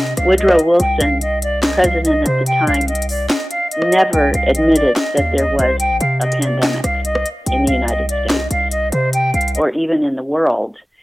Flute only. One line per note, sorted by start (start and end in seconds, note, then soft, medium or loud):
0.00 0.14 D#5 medium
0.17 0.35 F5 medium
0.38 0.61 D#5 medium
0.80 0.97 G5 medium
1.01 1.18 F5 medium
1.21 1.39 D#5 medium
1.43 1.60 D5 medium
1.64 1.81 D#5 medium
1.84 2.02 F5 medium
2.05 2.22 D#5 medium
2.26 2.43 C5 medium
2.47 2.64 G5 loud
2.68 2.85 F5 medium
2.88 3.06 D#5 medium
3.10 3.27 D5 medium
3.29 3.47 D#5 medium
3.50 3.68 F5 medium
3.71 4.10 D#5 medium
4.13 4.30 G5 medium
4.34 4.52 F5 medium
4.55 4.72 D#5 medium
4.75 4.93 D5 loud
4.97 5.14 D#5 medium
5.17 5.34 F5 medium
5.38 5.55 D#5 medium
5.59 5.77 C5 medium
5.79 5.97 G5 loud
6.01 6.18 F5 medium
6.21 6.39 D#5 medium
6.43 6.60 D5 medium
6.63 6.81 D#5 medium
6.84 7.01 F5 medium
7.04 7.28 D#5 loud
7.47 7.64 G5 medium
7.68 7.85 F5 medium
7.88 8.06 D#5 medium
8.10 8.27 D5 medium
8.30 8.48 D#5 medium
8.51 8.68 F5 medium
8.71 8.89 D#5 medium
8.92 9.10 C5 medium
9.14 9.31 G5 loud
9.35 9.52 F5 medium
9.55 9.63 D#5 medium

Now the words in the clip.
Woodrow Wilson, president at the time, never admitted that there was a pandemic in the United States or even in the world.